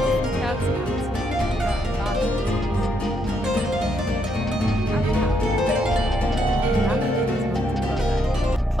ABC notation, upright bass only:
X:1
M:4/4
L:1/8
Q:"Swing" 1/4=224
K:Gm
V:1 name="Upright bass" clef=bass
_A,,,2 F,,,2 _G,,, z B,,,2 | G,,,2 A,,,2 B,,,2 F,,2 | B,,2 _A,,2 G,,2 F,,2 | E,,2 D,,2 C,,2 B,,,2 |
=B,,,2 _A,,,2 ^F,,,2 ^E,,,2 | B,,,2 A,,,2 B,,,2 E,,2 | D,, z G,,2 ^F,,2 B,,2 | G,,,4 A,,,2 B,,,2 |]